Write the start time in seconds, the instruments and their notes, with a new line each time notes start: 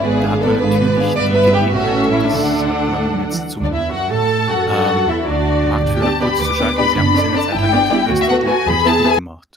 0.01 double bass section G#1, cello section G#2, viola section B3 B4, violin section G#4 D5
0.21 viola section D4 G#4, violin section F5
0.39 viola section B3 B4, violin section A4 D5
0.59 double bass section G#1, cello section G#2, viola section D4 G#4, violin section B4 F5
0.79 viola section B3 B4, violin section D5
0.99 viola section D4 G#4, violin section F5
1.17 double bass section G1, cello section G2, viola section B3 B4, violin section D5 E5
1.35 violin section B4
1.54 violin section G4
1.72 double bass section A1, cello section A2, viola section C#4 A4, violin section F#4 E5
2.11 violin section E4
2.32 double bass section D2, cello section D3, violin section D4 F#5, viola section D4 A4
2.93 cello section A3
3.12 cello section F#3
3.32 cello section E3
3.61 double bass section D2, violin section D4 D5, viola section D4
3.71 double bass section E2, violin section E4 E5, viola section E4
3.91 double bass section F#2, violin section F#4 F#5, viola section F#4
4.10 double bass section A2, cello section A4, viola section A4, violin section A4 A5
4.49 double bass section F#2, viola section F#4, violin section F#4 F#5
4.68 double bass section F#2, viola section F#4, violin section F#4 F#5
5.07 double bass section E2, violin section E4 E5, viola section E4
5.26 double bass section D2, viola section D4, violin section D4 D5, cello section F#4
5.83 double bass section G1, cello section G4
5.95 violin section G5
6.01 viola section B3 D4, violin section G4 D5 A5
6.21 viola section B3 D4, violin section G4 D5 B5
6.40 double bass section D2, cello section B4, violin section D6
6.59 viola section B3 D4, violin section G4 D5
6.77 viola section B3 D4, violin section G4 D5 B5
6.96 double bass section F#1, cello section D4, violin section B5
7.15 viola section C4 D4, violin section A4 D5
7.33 viola section C4 D4, violin section A4 D5 A5
7.52 double bass section G1, cello section E4, violin section G5
7.71 viola section B3 D4, cello section D4, violin section G4 D5
7.90 viola section B3 D4, cello section E4, violin section G4 D5
8.09 double bass section D2, cello section F#4
8.21 violin section E5
8.28 viola section B3 F#4, violin section A4 B4 F#5
8.47 viola section B3 F#4, violin section A4 B4 G#5
8.67 double bass section E2, cello section G#4, violin section B5
8.85 viola section B3 E4, violin section G#4 B4 A5
9.04 viola section B3 E4, violin section G#4 B4 G#5